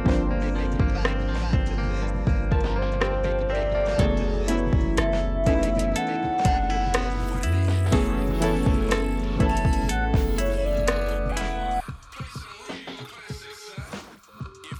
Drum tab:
HH |------------------------------------------------|x-----x-----x-----x-x-x-x-----x-----x-----x-----|x-----x-----x-----x-x-x-x-----x-----x-----x-----|
SD |------------r-----------------------r-----------|------------r-----------------------r-----------|------------r-----------------------r-----------|
BD |o--------o--------o--------o--o-----------------|o--------o--------o-----------o-----------------|o--------o--------o--o-----o--------------------|